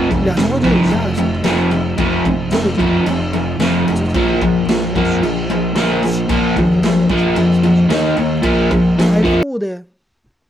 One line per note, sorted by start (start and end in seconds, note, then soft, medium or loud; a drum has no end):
0.00 0.36 F1 medium
0.10 0.35 F2 medium
0.10 0.35 C3 medium
0.10 kick loud
0.10 crash medium
0.36 0.63 F1 medium
0.36 0.62 F2 medium
0.36 0.62 C3 medium
0.36 snare medium
0.36 crash medium
0.63 0.90 C2 medium
0.63 0.89 F2 loud
0.63 0.90 C3 medium
0.63 0.90 F3 loud
0.63 kick medium
0.63 crash medium
0.90 1.43 F1 medium
0.90 1.15 F2 medium
0.90 1.16 C3 medium
0.90 crash medium
1.17 1.42 F2 medium
1.17 1.42 C3 medium
1.17 crash medium
1.44 1.97 F1 medium
1.44 1.70 F2 loud
1.44 1.71 C3 medium
1.44 1.71 F3 loud
1.44 snare loud
1.44 crash medium
1.71 1.96 F2 medium
1.71 1.96 C3 medium
1.71 crash medium
1.98 2.24 F1 medium
1.98 2.23 F2 medium
1.98 2.24 C3 loud
1.98 2.24 F3 loud
1.98 kick loud
1.98 crash medium
2.25 2.51 A#1 medium
2.25 2.50 F2 medium
2.25 2.50 C3 medium
2.25 kick medium
2.25 crash medium
2.51 2.78 F1 loud
2.51 2.76 F2 medium
2.51 2.77 C3 medium
2.51 snare loud
2.51 crash medium
2.78 3.05 F1 medium
2.78 3.04 F2 medium
2.78 3.04 C3 loud
2.78 3.04 F3 loud
2.78 kick medium
2.78 crash medium
3.05 3.58 F1 medium
3.05 3.31 F2 medium
3.05 3.31 C3 medium
3.05 crash medium
3.33 3.57 F2 medium
3.33 3.58 C3 medium
3.33 crash medium
3.59 3.85 F1 medium
3.59 3.85 F2 loud
3.59 3.86 C3 loud
3.59 3.86 F3 loud
3.59 snare loud
3.59 crash medium
3.88 4.13 F1 medium
3.88 4.12 F2 medium
3.88 4.12 C3 medium
3.88 crash medium
4.14 4.65 A#1 medium
4.14 4.40 A#2 medium
4.14 4.40 F3 medium
4.14 4.40 A#3 loud
4.14 kick loud
4.14 crash medium
4.41 4.66 A#2 medium
4.41 4.66 F3 loud
4.41 kick medium
4.41 crash medium
4.66 4.93 A#1 medium
4.66 4.93 A#2 medium
4.66 snare loud
4.66 crash medium
4.70 4.93 F3 medium
4.95 5.20 F2 medium
4.95 5.20 A#2 medium
4.95 5.21 F3 loud
4.95 5.21 A#3 loud
4.95 kick medium
4.95 crash medium
5.20 5.73 A#1 medium
5.20 5.46 A#2 medium
5.20 5.46 F3 medium
5.20 crash medium
5.50 5.73 A#2 medium
5.50 5.74 F3 medium
5.50 crash medium
5.75 6.27 A#1 loud
5.75 6.01 A#2 loud
5.75 6.01 F3 loud
5.75 6.01 A#3 loud
5.75 snare loud
5.75 crash medium
6.03 6.27 A#2 medium
6.03 6.27 F3 medium
6.03 crash medium
6.29 6.55 A#1 medium
6.29 6.54 A#2 loud
6.29 6.55 F3 loud
6.29 6.55 A#3 loud
6.29 kick loud
6.29 crash medium
6.56 6.82 D#2 medium
6.56 6.81 A#2 medium
6.56 6.81 F3 medium
6.56 kick medium
6.56 crash medium
6.83 7.09 A#1 loud
6.83 7.08 A#2 medium
6.83 7.08 F3 medium
6.83 snare loud
6.83 crash medium
7.09 7.36 A#1 medium
7.09 7.35 A#2 medium
7.09 7.35 F3 loud
7.09 7.36 A#3 loud
7.09 kick medium
7.09 crash medium
7.36 7.88 F2 loud
7.36 7.61 A#2 medium
7.36 7.61 F3 medium
7.36 crash medium
7.63 7.88 A#2 medium
7.63 7.88 F3 medium
7.63 crash medium
7.89 8.16 D#2 medium
7.89 8.15 D#3 medium
7.89 8.16 A#3 loud
7.89 8.16 D#4 loud
7.89 snare loud
7.89 crash medium
8.17 8.43 D#2 medium
8.17 8.41 D#3 medium
8.17 8.42 A#3 medium
8.17 crash medium
8.42 8.96 A#1 medium
8.42 8.68 A#2 medium
8.42 8.69 F3 loud
8.42 8.69 A#3 loud
8.42 kick loud
8.42 crash medium
8.71 8.95 A#2 medium
8.71 8.95 F3 medium
8.71 kick loud
8.71 crash medium
8.97 9.24 A#1 medium
8.97 9.22 A#2 medium
8.97 9.22 F3 medium
8.97 snare loud
8.97 crash medium
9.23 9.43 F2 medium
9.23 9.43 A#2 loud
9.23 9.43 F3 loud
9.23 9.43 A#3 loud
9.23 kick medium
9.23 crash medium